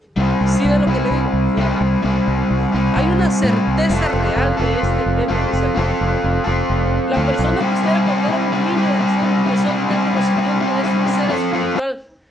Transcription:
0.16 0.32 C2 medium
0.16 0.91 G3 medium
0.16 0.89 C4 medium
0.16 0.87 E4 medium
0.41 0.55 C2 medium
0.65 0.79 C2 medium
0.87 1.01 C2 medium
0.87 1.59 C4 medium
0.87 1.56 E4 medium
0.91 1.57 G3 medium
1.11 1.25 C2 medium
1.33 1.48 C2 medium
1.57 1.71 C2 medium
1.57 2.02 G3 medium
1.57 2.04 C4 medium
1.57 2.04 E4 medium
1.81 1.95 C2 medium
2.02 2.19 C2 medium
2.02 2.75 G3 medium
2.02 2.74 C4 medium
2.02 2.71 E4 medium
2.28 2.42 C2 medium
2.51 2.65 C2 medium
2.72 2.88 C2 medium
2.72 3.42 G3 medium
2.72 3.44 C4 medium
2.72 3.41 E4 medium
2.97 3.25 C2 medium
3.42 3.58 A2 medium
3.42 3.94 G3 medium
3.42 3.89 C4 medium
3.42 3.90 E4 medium
3.67 3.81 C2 medium
3.89 4.04 F1 medium
3.89 4.60 C4 medium
3.89 4.59 F4 medium
3.89 4.57 A4 medium
4.14 4.28 F1 medium
4.36 4.51 F1 medium
4.57 4.74 F1 medium
4.57 5.28 C4 medium
4.57 5.28 F4 medium
4.57 5.26 A4 medium
4.83 4.97 F1 medium
5.06 5.20 F1 medium
5.28 5.44 F1 medium
5.28 5.74 C4 medium
5.28 5.74 F4 medium
5.28 5.75 A4 medium
5.53 5.67 F1 medium
5.75 5.91 F1 medium
5.75 6.43 C4 medium
5.75 6.44 F4 medium
5.75 6.43 A4 medium
6.01 6.15 F1 medium
6.24 6.38 F1 medium
6.44 6.61 F1 medium
6.44 7.12 C4 medium
6.44 7.14 F4 medium
6.44 7.13 A4 medium
6.70 6.98 F1 medium
7.13 7.30 D2 medium
7.13 7.59 C4 medium
7.13 7.60 F4 medium
7.13 7.61 A4 medium
7.39 7.53 B1 medium
7.61 7.83 G3 medium
7.61 7.84 C4 medium
7.61 7.84 E4 medium
7.61 7.85 G4 medium
7.83 8.06 G3 medium
7.83 8.07 C4 medium
7.83 8.07 E4 medium
7.83 8.07 G4 medium
8.06 8.28 G3 medium
8.06 8.29 C4 medium
8.06 8.30 E4 medium
8.06 8.30 G4 medium
8.29 8.52 G3 medium
8.29 8.52 C4 medium
8.29 8.53 E4 medium
8.29 8.54 G4 medium
8.52 8.75 G3 medium
8.52 8.76 C4 medium
8.52 8.76 E4 medium
8.52 8.77 G4 loud
8.75 8.99 G3 medium
8.75 8.99 C4 medium
8.75 8.99 E4 medium
8.75 9.00 G4 medium
8.99 9.21 G3 medium
8.99 9.22 C4 medium
8.99 9.22 E4 medium
8.99 9.23 G4 medium
9.21 9.45 G3 medium
9.21 9.45 C4 medium
9.21 9.45 E4 medium
9.21 9.47 G4 medium
9.45 9.67 G3 medium
9.45 9.68 C4 medium
9.45 9.67 E4 medium
9.45 9.69 G4 medium
9.68 9.90 G3 medium
9.68 9.91 C4 medium
9.68 9.91 E4 medium
9.68 9.92 G4 medium
9.90 10.14 G3 medium
9.90 10.14 C4 medium
9.90 10.15 E4 medium
9.90 10.16 G4 loud
10.14 10.36 G3 medium
10.14 10.37 C4 medium
10.14 10.36 E4 medium
10.14 10.38 G4 medium
10.36 10.60 G3 medium
10.36 10.60 C4 medium
10.36 10.60 E4 loud
10.36 10.61 G4 loud
10.60 10.83 G3 medium
10.60 10.83 C4 medium
10.60 10.83 E4 medium
10.60 10.85 G4 medium
10.83 11.05 G3 medium
10.83 11.06 C4 medium
10.83 11.06 E4 medium
10.83 11.07 G4 medium
11.06 11.28 G3 medium
11.06 11.29 C4 medium
11.06 11.29 E4 medium
11.06 11.30 G4 medium
11.28 11.51 F3 medium
11.28 11.52 C4 medium
11.28 11.52 F4 medium
11.28 11.53 A4 medium
11.52 11.75 F3 medium
11.52 11.76 C4 medium
11.52 11.76 F4 medium
11.52 11.76 A4 medium
11.75 11.79 F3 medium
11.75 11.79 C4 medium
11.75 11.79 F4 loud

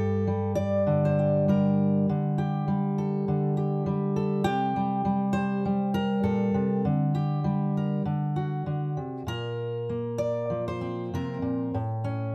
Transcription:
0.00 2.06 G2 medium
0.00 0.27 G3 soft
0.00 1.18 G4 soft
0.00 0.55 A4 loud
0.27 1.48 G3 medium
0.55 1.61 D5 loud
0.87 2.06 D3 medium
1.05 1.48 C5 medium
1.19 2.38 G4 soft
1.48 2.67 G3 medium
1.48 2.07 A#4 medium
2.09 3.26 D3 medium
2.38 3.57 G4 medium
2.68 3.86 G3 medium
2.98 4.15 A4 medium
3.28 4.45 D3 medium
3.57 4.44 G4 medium
3.86 4.74 G3 medium
4.16 4.41 A4 medium
4.44 6.23 C3 medium
4.44 5.63 G4 loud
4.76 5.04 G3 soft
5.05 5.64 G3 medium
5.33 5.92 C5 loud
5.65 6.81 G3 medium
5.94 6.84 A#4 medium
6.23 6.53 A#2 medium
6.23 6.84 A4 medium
6.54 6.84 C3 medium
6.85 8.04 D3 medium
7.15 8.01 G4 medium
7.44 8.04 G3 medium
7.77 8.02 A#4 medium
8.05 8.65 D3 medium
8.36 9.24 F#4 medium
8.66 8.97 D3 medium
8.97 9.26 C3 medium
9.27 11.12 A#2 medium
9.27 10.51 A#4 loud
9.89 11.70 A#3 medium
10.18 10.65 D5 loud
10.50 11.70 F3 medium
10.68 11.74 C5 medium
10.81 11.73 C4 soft
11.14 11.42 C3 medium
11.14 11.75 A#4 medium
11.42 11.73 A#2 medium
11.74 12.34 A2 medium
12.04 12.34 C#4 medium

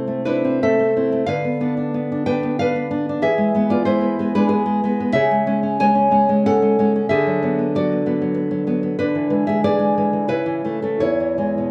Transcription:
0.00 1.22 C3 medium
0.00 0.24 C4 medium
0.00 0.24 E4 soft
0.00 0.20 A4 medium
0.08 0.62 A3 soft
0.25 0.43 C4 soft
0.25 0.58 D4 medium
0.25 0.62 E4 medium
0.25 0.58 B4 medium
0.44 0.78 C4 medium
0.63 1.11 A3 medium
0.63 1.23 A4 medium
0.63 1.25 E5 medium
0.79 0.95 C4 soft
0.97 1.24 C4 medium
0.97 1.24 E4 medium
1.12 1.27 A3 medium
1.26 3.19 D3 medium
1.26 2.22 B4 medium
1.26 2.21 F5 loud
1.45 1.59 B3 medium
1.61 1.93 B3 medium
1.61 1.76 D4 medium
1.77 2.11 D4 soft
1.94 2.25 B3 medium
2.12 2.25 D4 medium
2.26 2.42 B3 soft
2.26 2.59 D4 medium
2.26 2.55 B4 medium
2.26 2.56 G5 loud
2.43 2.75 B3 medium
2.59 2.90 D4 medium
2.59 3.20 B4 medium
2.59 3.20 F5 loud
2.76 2.89 B3 medium
2.91 3.19 B3 medium
2.91 3.08 D4 medium
3.09 3.24 D4 medium
3.22 5.11 E3 medium
3.22 3.67 G#4 medium
3.22 3.68 E5 loud
3.38 3.53 G#3 medium
3.55 3.85 G#3 medium
3.55 3.69 B3 medium
3.70 4.00 B3 medium
3.70 3.86 F4 medium
3.70 3.85 D5 medium
3.85 4.18 G#3 medium
3.85 4.31 E4 medium
3.85 4.32 C5 loud
4.01 4.19 B3 medium
4.19 4.34 G#3 medium
4.19 4.49 B3 medium
4.35 4.65 G#3 medium
4.35 4.50 D4 medium
4.35 4.49 B4 loud
4.49 4.80 B3 medium
4.49 4.80 G#4 medium
4.66 4.82 G#3 medium
4.84 5.12 G#3 medium
4.84 4.99 B3 medium
5.00 5.15 B3 medium
5.13 7.04 C#3 medium
5.13 5.75 G#4 medium
5.13 5.76 E5 loud
5.31 5.45 G#3 medium
5.46 5.80 G#3 medium
5.46 5.62 C#4 medium
5.63 5.94 C#4 medium
5.80 6.10 G#3 medium
5.80 6.41 C#5 medium
5.80 6.42 G#5 loud
5.95 6.11 C#4 medium
6.11 6.28 G#3 medium
6.11 6.45 C#4 medium
6.29 6.61 G#3 medium
6.46 6.79 C#4 medium
6.46 7.05 A4 medium
6.46 7.07 F#5 loud
6.62 6.78 G#3 medium
6.79 7.07 G#3 medium
6.79 6.95 C#4 medium
6.96 7.10 C#4 medium
7.09 8.96 D3 medium
7.09 7.70 G#4 medium
7.09 7.70 E5 loud
7.27 7.41 F#3 medium
7.43 7.74 F#3 medium
7.43 7.57 B3 medium
7.59 7.91 B3 medium
7.75 8.05 F#3 medium
7.75 8.64 F#4 medium
7.75 8.65 D5 loud
7.92 8.05 B3 medium
8.06 8.20 F#3 medium
8.06 8.33 B3 medium
8.22 8.50 F#3 medium
8.34 8.66 B3 medium
8.51 8.66 F#3 medium
8.67 8.95 F#3 medium
8.67 8.82 B3 medium
8.83 8.98 B3 medium
8.99 10.26 D3 medium
8.99 9.44 D4 medium
8.99 9.45 B4 loud
9.15 9.29 E3 medium
9.30 9.63 E3 medium
9.30 9.46 G#3 medium
9.47 9.78 G#3 medium
9.47 9.63 G#4 medium
9.47 9.63 E5 medium
9.64 9.96 E3 medium
9.64 10.26 G#4 medium
9.64 10.28 D5 loud
9.79 9.96 G#3 medium
9.97 10.12 E3 medium
9.97 10.27 G#3 medium
10.13 10.28 E3 medium
10.28 10.98 C#3 medium
10.28 10.79 E4 medium
10.28 10.80 B4 loud
10.46 10.63 E3 medium
10.65 10.98 E3 soft
10.65 10.82 A3 medium
10.82 11.02 A3 medium
10.82 11.01 C#4 medium
10.82 11.01 A4 medium
11.00 11.71 E2 medium
11.00 11.71 E4 medium
11.00 11.71 C#5 medium
11.20 11.37 E3 medium
11.38 11.58 E3 soft
11.38 11.71 G#3 medium
11.58 11.71 B2 soft

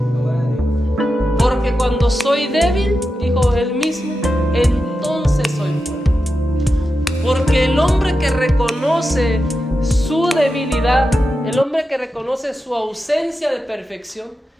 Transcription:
0.00 0.55 B2 medium
0.00 1.36 D3 medium
0.00 0.98 A3 medium
0.00 0.99 C#4 medium
0.00 0.99 D4 medium
0.00 4.19 A4 medium
0.00 1.00 B4 medium
0.00 1.36 B4 medium
0.00 1.36 C#5 medium
0.59 0.94 D2 loud
0.98 1.23 A3 medium
0.98 1.24 C#4 medium
0.98 1.24 D4 medium
0.98 1.25 B4 medium
1.20 1.37 G#1 loud
1.39 1.93 A1 medium
1.39 4.21 G3 medium
1.39 2.39 A3 medium
1.39 2.40 C4 medium
1.39 4.21 C4 medium
1.39 2.40 G4 medium
1.39 4.21 B4 medium
1.39 2.40 B4 medium
1.39 kick loud
1.39 closed hi-hat medium
1.80 closed hi-hat medium
2.00 kick medium
2.20 finger snap medium
2.20 closed hi-hat medium
2.61 2.97 B1 medium
2.61 closed hi-hat medium
3.02 3.10 E2 soft
3.02 closed hi-hat medium
3.22 3.58 E2 medium
3.42 kick medium
3.42 closed hi-hat medium
3.83 finger snap loud
3.83 closed hi-hat medium
4.22 4.59 D2 medium
4.22 7.44 D3 medium
4.22 5.53 F3 medium
4.22 11.08 D4 medium
4.22 5.53 D4 medium
4.22 7.44 E4 medium
4.22 5.53 E4 medium
4.22 11.08 C5 medium
4.22 5.54 C5 loud
4.22 closed hi-hat medium
4.64 4.82 D2 loud
4.64 kick loud
4.64 closed hi-hat medium
5.05 5.13 D3 soft
5.05 closed hi-hat medium
5.25 5.78 D3 medium
5.25 kick medium
5.44 finger snap loud
5.44 closed hi-hat medium
5.86 5.94 D2 soft
5.86 closed hi-hat medium
6.06 7.03 D2 medium
6.06 kick medium
6.26 closed hi-hat medium
6.67 kick medium
6.67 closed hi-hat medium
7.07 7.43 E2 loud
7.07 finger snap loud
7.07 closed hi-hat medium
7.47 8.37 C2 loud
7.47 8.77 D#3 medium
7.47 11.09 D#3 medium
7.47 11.09 A#3 medium
7.47 8.77 C4 medium
7.47 8.78 D4 medium
7.47 8.78 A#4 loud
7.47 kick medium
7.47 closed hi-hat medium
7.88 kick loud
7.88 closed hi-hat medium
8.28 closed hi-hat medium
8.49 kick medium
8.68 finger snap medium
8.68 closed hi-hat medium
9.10 9.46 C2 medium
9.10 closed hi-hat medium
9.50 9.58 G1 soft
9.50 closed hi-hat medium
9.70 10.06 G1 medium
9.91 kick medium
9.91 closed hi-hat medium
10.31 10.70 A4 medium
10.31 10.70 D5 medium
10.31 finger snap loud
10.31 closed hi-hat medium
10.72 11.07 A#1 loud
10.72 10.92 A#4 medium
10.72 10.91 D#5 medium
10.72 closed hi-hat medium
10.92 11.31 D5 soft
10.92 11.31 G5 medium
11.11 11.30 B1 loud
11.11 11.63 D3 medium
11.11 11.63 B3 medium
11.11 11.63 C#4 medium
11.11 11.63 A4 medium
11.11 11.63 B4 medium
11.11 kick loud
11.11 closed hi-hat medium
11.53 11.61 B2 soft
11.53 closed hi-hat medium

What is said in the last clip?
Gloria a Dios. Porque cuando soy débil, dijo él mismo, entonces soy fuerte. Porque el hombre que reconoce su debilidad, el hombre que reconoce su ausencia de perfección,